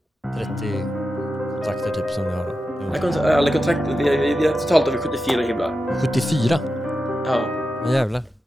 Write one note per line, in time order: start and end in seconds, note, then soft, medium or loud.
0.24 2.86 C2 soft
0.49 0.86 G2 soft
0.73 1.09 C4 soft
0.95 1.31 D#4 soft
1.17 1.53 G4 soft
1.40 1.74 C5 soft
1.61 1.96 D#5 soft
1.82 2.17 C5 soft
2.04 2.38 D#5 soft
2.26 2.60 C5 soft
2.47 2.81 G4 soft
2.67 2.89 C4 soft
2.88 5.84 G1 soft
3.10 3.47 D2 soft
3.32 3.70 B3 soft
3.55 3.94 D4 soft
3.79 4.19 F4 soft
4.03 4.43 B4 soft
4.28 4.69 D5 soft
4.54 4.96 B4 soft
4.80 5.23 D5 soft
5.07 5.52 B4 soft
5.35 5.79 F4 soft
5.64 5.89 B3 soft
5.88 8.03 C2 soft
5.88 6.85 C5 soft
6.14 6.53 G2 soft
6.39 6.77 G3 soft
6.63 7.01 C4 soft
6.84 7.24 D#4 soft
6.84 7.33 D5 soft
7.09 7.48 G4 soft
7.32 7.73 D#4 soft
7.32 8.03 D#5 medium
7.58 7.97 G4 soft
7.81 8.03 D#4 soft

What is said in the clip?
30 kontrakter typ som ni har då? Eller? kontrakt, alla kontrakt vi, vi, vi, totalt har vi 74 hyblar. 74? Ja, Ja jävlar.